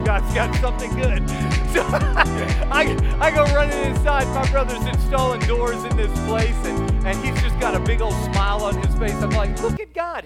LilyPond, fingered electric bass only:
\new Staff \with { instrumentName = "Fingered electric bass" } { \clef bass \time 4/4 \key b \minor \tempo 4 = 123 r8 b,,8 r8. b,,16 d,8 r16 d,16 r16 d,16 r16 d,16 | r8 e,8 r8. a,,16 a,8 r16 a,,16 r16 a,,16 r16 b,,16 | r8 b,,8 r8. b,,16 r8 d,16 r4 r16 | r8 e,8 r8. a,,16 a,8 r16 a,,16 r16 a,,16 r16 b,,16 |
r8 b,,8 r8. b,,16 d,8 r16 d,16 r16 d,16 r16 d,16 | }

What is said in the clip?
God's got something good. So I, I go running inside. My brother's installing doors in this place, and, and he's just got a big old smile on his face. I'm like, look at God.